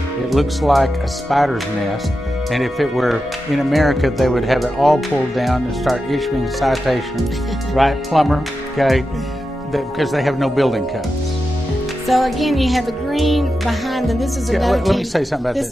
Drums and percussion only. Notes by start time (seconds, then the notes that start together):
0.32 kick, closed hi-hat
0.75 closed hi-hat
1.19 closed hi-hat
1.61 clap, closed hi-hat
2.04 kick, closed hi-hat
2.47 closed hi-hat
3.11 cross-stick
3.32 clap, closed hi-hat
3.75 kick, closed hi-hat
3.97 kick
4.18 kick, closed hi-hat
4.62 closed hi-hat
5.03 clap, closed hi-hat
5.47 kick, closed hi-hat
5.89 closed hi-hat
6.54 cross-stick
6.75 clap, closed hi-hat
7.18 kick, closed hi-hat
7.61 closed hi-hat
8.04 closed hi-hat
8.26 kick
8.46 clap, closed hi-hat
8.90 kick, closed hi-hat
11.04 kick, closed hi-hat
11.69 kick
11.89 clap, closed hi-hat
12.33 closed hi-hat
12.54 kick
12.75 closed hi-hat
13.19 closed hi-hat
13.61 clap, closed hi-hat
14.04 kick
14.47 closed hi-hat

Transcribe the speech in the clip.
It looks like a spider's nest. And if it were in America, they would have it all pulled down and start issuing citations, right, plumber? Okay, because they have no building codes. So again, you have the green behind them. This is Yeah, another. let- let me TV say something about this.